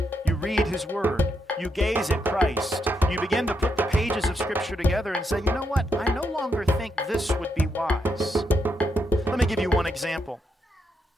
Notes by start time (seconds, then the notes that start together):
0.12 bombo rim, cowbell
0.27 bombo low, djembe slap
0.42 cowbell, djembe tone
0.58 bombo rim, djembe tone, djembe bass
0.73 cowbell, djembe slap
0.89 cowbell
1.04 bombo rim, djembe tone
1.19 bombo low, cowbell, djembe slap, djembe bass
1.34 djembe slap
1.50 bombo rim, cowbell
1.65 djembe slap, djembe tone
1.81 cowbell, djembe bass
1.96 bombo rim, cowbell, djembe slap
2.10 bombo low, djembe slap
2.26 cowbell, djembe slap, djembe tone
2.41 bombo rim, djembe tone, djembe bass
2.57 cowbell, djembe slap
2.72 cowbell, djembe slap
2.87 djembe slap, djembe tone
3.02 bombo rim, bombo low, cowbell, djembe slap, djembe bass
3.18 djembe slap
3.32 bombo rim, cowbell, djembe tone
3.48 bombo rim, djembe slap, djembe tone
3.62 cowbell, djembe slap, djembe bass
3.79 cowbell, djembe slap
3.93 bombo low, djembe slap
4.09 bombo rim, cowbell, djembe slap, djembe tone
4.24 bombo rim, djembe slap, djembe tone, djembe bass
4.39 bombo rim, cowbell, djembe slap
4.55 cowbell, djembe slap
4.69 bombo rim, djembe tone
4.84 bombo low, cowbell, djembe slap, djembe bass
5.00 djembe slap
5.15 bombo rim, cowbell
5.31 djembe slap, djembe tone
5.46 cowbell, djembe slap, djembe bass
5.61 bombo rim, cowbell
5.76 bombo low, djembe slap
5.92 cowbell, djembe tone
6.07 bombo rim, djembe slap, djembe bass
6.23 cowbell, djembe slap
6.38 cowbell
6.53 djembe tone
6.68 bombo low, cowbell, djembe slap, djembe bass
6.84 djembe slap
6.98 bombo rim, cowbell
7.14 djembe slap, djembe tone
7.29 cowbell, djembe slap, djembe bass
7.44 bombo rim, cowbell
7.59 bombo low, djembe slap
7.75 cowbell
7.90 bombo rim, djembe bass
8.05 cowbell, djembe slap, djembe tone
8.20 cowbell, djembe tone
8.35 bombo rim, djembe tone
8.50 bombo low, cowbell, djembe slap, djembe bass
8.65 djembe slap, djembe tone
8.80 bombo rim, cowbell, djembe tone
8.96 djembe slap, djembe tone
9.12 cowbell, djembe bass
9.25 bombo rim, cowbell, djembe tone
9.41 bombo low, djembe slap, djembe tone
9.57 cowbell, djembe tone
9.72 bombo rim, djembe bass
9.87 cowbell, djembe slap
10.03 cowbell
10.18 bombo rim, djembe tone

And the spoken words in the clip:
You read His Word. You gaze at Christ. You begin to put the pages of Scripture together and say, you know what? I no longer think this would be wise. Let me give you one example.